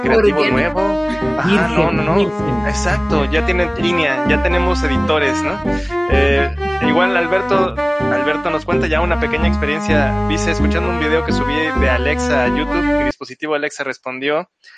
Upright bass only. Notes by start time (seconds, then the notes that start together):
0.05 C2
0.52 G1
1.22 C2
1.93 C2
2.39 C2
3.09 C2
3.62 D2
3.67 D#2
3.73 E2
3.80 F2
4.26 C2
4.94 F2
5.48 E1
5.53 F1
5.59 F#1
5.65 G1
6.11 D2
6.82 G1
7.53 C2
8.00 G1
8.72 C2
9.25 B1
9.30 C2
9.36 C#2
9.42 D2
9.88 G#1
10.59 D2
11.29 G1
11.76 D2
12.46 G1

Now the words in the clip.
Creativo nuevo. Ajá, no, no, no. Exacto, ya tienen línea, ya tenemos editores, ¿no? Eh, igual Alberto, Alberto nos cuenta ya una pequeña experiencia. Dice, escuchando un video que subí de Alexa a YouTube, mi dispositivo Alexa respondió